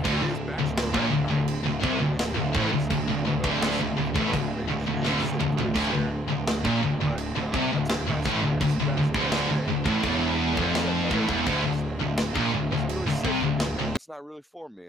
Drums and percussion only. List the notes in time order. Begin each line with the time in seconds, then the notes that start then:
0.05 kick, crash
0.77 snare, crash
0.94 kick
1.48 crash
1.84 kick
2.19 snare, crash
2.55 kick
2.90 kick, crash
3.44 kick
3.62 snare, crash
4.16 kick
4.34 kick, crash
5.05 snare
5.41 mid tom
5.58 floor tom
5.76 kick, crash
6.47 snare, crash
6.65 kick
7.18 crash
7.54 kick
7.89 snare, crash
8.26 kick
8.61 kick, crash
9.14 kick
9.32 snare, crash
9.86 kick
10.03 kick, crash
10.57 kick
10.75 snare, crash
11.11 kick
11.29 kick
11.46 kick, crash
12.18 snare, crash
12.36 kick
12.89 crash
13.25 kick
13.60 snare, crash